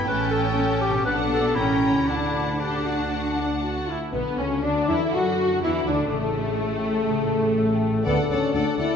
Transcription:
Already playing: A2 C#4
0.00 G4 A4
0.07 A1 A3 C#4 B4 G5 A5
0.31 A4
0.58 C#4
0.81 G4
0.89 B2
0.93 D4
0.98 F#4
1.02 A4 B4
1.06 B1 B3 D4 F#5 A5
1.31 A4
1.39 A2
1.43 C#4
1.48 G4
1.52 E4 A#4
1.56 A1 C#4 G5 A#5
1.90 D3
1.95 D4
1.99 F#4
2.04 D2 A4
2.08 D4 E4 F#5 A5
2.60 D4 G4 F#5 A5
2.87 F#4
3.38 D4
3.63 F#4
3.90 E4
4.13 B1 B2 D3 B3
4.31 D4
4.38 C#2 C#3 C#4
4.48 F#4
4.62 D2 D3 D4 D5
4.81 F#5
4.88 E2 E3 E4
4.98 A4
5.12 F#2 F#3 A3 F#4
5.31 D4
5.62 E2 E3 E4 D5
5.80 F#5
5.86 D2 D3 D4
5.96 A4
6.11 A1 A2 C#3 A3
6.28 E4
6.44 G4
6.61 E5
6.77 G5
6.94 A4
7.10 C#3
7.26 E4
7.41 G4
7.58 E5
7.74 G5
7.90 A4
8.06 D2 D3 B3 A4 D5 F#5
8.23 D4
8.30 D2 C#4 A4 D5 F#5
8.39 F#4
8.53 D2 D4 A4 D5 F#5
8.70 F#5
8.78 D2 E4 A4 D5 F#5
8.86 A4

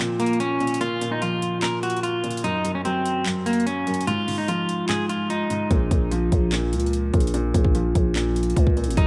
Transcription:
Already playing: F3
0.00 A#2
0.20 A#3, closed hi-hat
0.26 closed hi-hat
0.33 closed hi-hat
0.40 C#4, closed hi-hat
0.60 A#2, closed hi-hat
0.67 closed hi-hat
0.74 closed hi-hat
0.81 A#2 F4, closed hi-hat
1.01 A#2, closed hi-hat
1.12 D#4
1.22 F3 F4, closed hi-hat
1.42 closed hi-hat
1.62 A#2 A#4, clap, closed hi-hat
1.83 F#4, closed hi-hat
1.90 closed hi-hat
1.97 closed hi-hat
2.03 F4, closed hi-hat
2.24 A#2, closed hi-hat
2.31 closed hi-hat
2.37 closed hi-hat
2.44 F#2 D#4, closed hi-hat
2.65 F#2, closed hi-hat
2.75 C#4
2.85 F#3 C4, closed hi-hat
3.05 closed hi-hat
3.26 F#2, clap, closed hi-hat
3.46 A#3, closed hi-hat
3.53 closed hi-hat
3.60 closed hi-hat
3.66 C#4, closed hi-hat
3.87 F#2, closed hi-hat
3.94 closed hi-hat
4.01 closed hi-hat
4.07 G#2 F4, closed hi-hat
4.28 G#2, open hi-hat
4.38 D#4
4.48 F3 F4, closed hi-hat
4.69 closed hi-hat
4.89 G#2 G#4, clap, closed hi-hat
5.09 F4, closed hi-hat
5.30 D#4, closed hi-hat
5.50 G#2, closed hi-hat
5.71 A#1 A#2, kick, closed hi-hat
5.91 A#1 A#2, kick, closed hi-hat
6.11 F3, closed hi-hat
6.32 A#1, kick, closed hi-hat
6.52 A#2, clap, closed hi-hat
6.73 C#2, closed hi-hat
6.80 closed hi-hat
6.86 closed hi-hat
6.93 closed hi-hat
7.14 A#1 A#2, kick, closed hi-hat
7.20 closed hi-hat
7.27 closed hi-hat
7.34 A#2, closed hi-hat
7.54 A#1 A#2, kick, closed hi-hat
7.65 kick
7.75 F3, closed hi-hat
7.95 A#1, kick, closed hi-hat
8.15 A#2, clap, closed hi-hat
8.36 closed hi-hat
8.43 closed hi-hat
8.50 closed hi-hat
8.56 C#2, kick, closed hi-hat
8.67 kick
8.77 A#2, closed hi-hat
8.84 G#1, closed hi-hat
8.90 closed hi-hat
8.97 F#1 F#2 D#4, kick, closed hi-hat

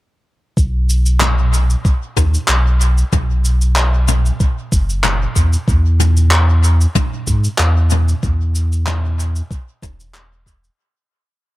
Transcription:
0.57 B1, kick, cabasa
0.90 cabasa
1.06 cabasa
1.21 clap, mid tom, cabasa
1.54 cabasa
1.70 cabasa
1.85 kick, cabasa
2.17 D#2, kick, mid tom, cabasa
2.34 cabasa
2.48 B1, clap, cabasa
2.81 cabasa
2.98 cabasa
3.12 B1, kick, mid tom, cabasa
3.45 cabasa
3.61 cabasa
3.76 clap, cabasa
4.08 mid tom, cabasa
4.26 cabasa
4.40 kick, cabasa
4.72 F#1, kick, cabasa
4.90 cabasa
5.04 clap, mid tom, cabasa
5.36 E2, kick, cabasa
5.53 cabasa
5.68 E2, kick, cabasa
6.00 mid tom, cabasa
6.17 cabasa
6.31 clap, cabasa
6.64 cabasa
6.81 cabasa
6.95 kick, mid tom, cabasa
7.27 G#2, kick, cabasa
7.44 cabasa
7.59 E2, clap, cabasa
7.90 mid tom, cabasa
8.08 cabasa
8.23 E2, kick, cabasa
8.55 cabasa
8.72 cabasa
8.87 clap, mid tom, cabasa
9.20 cabasa
9.36 cabasa
9.51 kick, cabasa
9.82 E1, kick, mid tom, cabasa
10.00 cabasa
10.15 clap, cabasa
10.46 kick, cabasa
10.64 cabasa

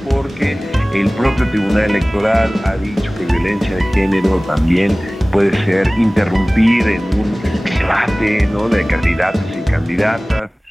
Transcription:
Already playing: F#2
0.10 E2, kick, ride
0.29 muted upright bass stroke, snare, ride
0.42 F#2 D3 G#3 B3 E4, snare, ride
0.61 B3 E4, muted upright bass stroke, ride
0.74 G#2 B2 C#5, kick, ride
0.93 muted upright bass stroke, ride
1.06 A2 D3 G#3 B3 E4, snare, ride
1.25 B3 E4 G#4, muted upright bass stroke, kick, snare, ride
1.37 E2 B2 B4, kick, snare, ride
1.57 muted upright bass stroke, ride
1.69 B1 D3 G#3 B3 E4, snare, ride
1.89 B3 E4 B4, muted upright bass stroke, ride
2.01 D2 G#2 E4, kick, ride
2.20 muted upright bass stroke, ride
2.34 C#2 A2, snare
2.44 snare
2.55 snare
2.66 B1 B2, kick, ride
2.84 muted upright bass stroke, snare, ride
2.97 G#1 D#3 A3 B3 F#4, snare, ride
3.16 B3 F#4, muted upright bass stroke, snare, ride
3.29 F#1 F#2 B5, kick, ride
3.48 ride
3.61 A1 D#3 A3 B3 F#4, snare, ride
3.80 B3 F#4 B5, muted upright bass stroke, kick, ride
3.93 B1 B2 A5, kick, ride
4.11 B5, muted upright bass stroke, ride
4.24 C#2 D#3 A3 B3 F#4, snare, ride
4.43 B3 F#4, ride
4.57 D#2 F#2, kick, ride
4.76 muted upright bass stroke, ride
4.89 E2 D#3 A3 B3 F#4, snare, ride
5.08 B3 F#4, muted upright bass stroke, ride
5.21 F#2 B2, kick, ride
5.40 ride
5.53 G#2 D#3 A3 B3 F#4, snare, ride
5.72 B3 F#4, muted upright bass stroke, snare, ride
5.85 F#2 A2 B5, kick, ride
6.04 muted upright bass stroke, ride
6.16 F#2 D#3 A3 B3 F#4, snare, ride
6.35 B3 F#4 B5, kick, ride
6.48 E2 G5, kick, ride
6.67 B5, muted upright bass stroke, ride
6.80 D2 D3 G#3 B3 E4, snare, ride
6.99 B3 E4, muted upright bass stroke, ride
7.12 B1 B2, kick, snare
7.23 snare
7.33 snare
7.44 D#2 D#3 A3 B3 F#4, snare
7.54 snare
7.63 muted upright bass stroke, snare
7.76 E2 E4, kick, ride
7.95 G4, muted upright bass stroke, ride
8.08 A1 D3 G#3 B3 E4 B4, snare, ride
8.26 B3 E4 D5, muted upright bass stroke, ride
8.40 B1 B2, kick, ride
8.59 muted upright bass stroke, ride
8.72 D2 D3 G#3 B3 E4 D5, snare, ride
8.90 B3 E4 B4, kick, ride
9.03 E2 E5, kick, ride
9.22 muted upright bass stroke, ride
9.34 F#2 D3 G#3 B3 E4, snare, ride
9.53 B3 E4, muted upright bass stroke, ride
9.67 G#2 B2, kick, ride
9.86 muted upright bass stroke, ride
9.98 A2 D3 G#3 B3 E4, snare, ride
10.17 B3 E4, muted upright bass stroke, snare, ride
10.30 E2 B2 E4, kick, ride

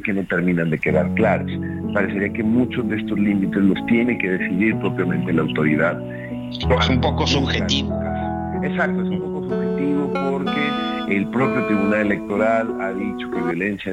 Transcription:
0.88 F#2
1.20 C#3
1.52 E3
1.84 A3
2.47 E3
2.80 A2
3.11 E3
3.44 A3
3.76 C#4
4.39 A3
4.72 B2
5.03 F#3
5.35 B3
5.67 D4
6.31 B3
6.63 E2
6.94 B2
7.26 E3
7.59 G#3
7.90 E5
8.06 F#5
8.22 E3 G#5
8.54 F#3
8.86 F#3
9.18 F#3
9.49 F#3 A3
9.82 F#3
10.13 F#3 C#4
10.45 A3 B3
10.76 E4
11.08 A3
11.41 A3 E4
11.73 A3
12.04 E4
12.36 B3
12.68 F#4
13.01 B3
13.32 B3 F#4

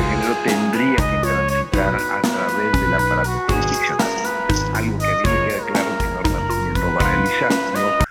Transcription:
Already playing: C#2 B3 D#4 F4
0.00 F4 G#4
0.23 snare, closed hi-hat
0.48 C#4, snare, closed hi-hat
0.73 B4, closed hi-hat
0.98 C#2 D#4 D#5, kick, closed hi-hat
1.23 F4 C#5, closed hi-hat
1.48 C#5, closed hi-hat
1.72 B1 B3 D#4 F#4 B4, kick, closed hi-hat
1.99 closed hi-hat
2.24 B3 B4, snare, closed hi-hat
2.49 closed hi-hat
2.73 B1 C#4, kick, closed hi-hat
2.98 D#4, closed hi-hat
3.24 F#4, closed hi-hat
3.48 G#1 G#3 B3 F#4 G#4, kick, closed hi-hat
3.74 closed hi-hat
3.99 C#4 A#4, snare, closed hi-hat
4.25 B4, closed hi-hat
4.49 G#1 D#4, kick, closed hi-hat
4.74 F4, closed hi-hat
5.00 D#5, closed hi-hat
5.24 F#1 G#3 A#3 F4 C#5, kick, closed hi-hat
5.50 closed hi-hat
5.59 A#4 B4
5.74 C#4 A#4, snare, closed hi-hat
6.00 kick, closed hi-hat
6.24 F#1 D#4 A#4, kick, snare, closed hi-hat
6.50 F4, closed hi-hat
6.75 B4, kick, closed hi-hat
6.99 C#2 B3 D#4 F4, kick, closed hi-hat
7.26 closed hi-hat
7.50 C#4, snare, closed hi-hat
7.75 D#5, snare, closed hi-hat
8.00 C#2 D#4, kick, closed hi-hat

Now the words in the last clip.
de género tendría que transitar a través del aparato jurisdiccional. Algo que a mí me queda claro que Norma Piña no va a realizar, ¿no?